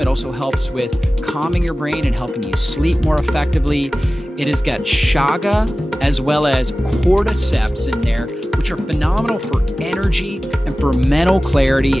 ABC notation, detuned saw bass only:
X:1
M:4/4
L:1/16
Q:"Swing 16ths" 1/4=120
K:Fm
V:1 name="Detuned saw bass" clef=bass
F,,, z6 z E,,, z3 C,, z3 | z6 C,,6- C,, z2 F,,, | F,,, z6 z E,,, z3 C,, z3 | z6 C,,6- C,, z C,, z |
F,,, z6 z E,,, z3 C,, z3 | z6 C,,6- C,, z A,,, z |]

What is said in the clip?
It also helps with calming your brain and helping you sleep more effectively. It has got chaga as well as cordyceps in there, which are phenomenal for energy and for mental clarity.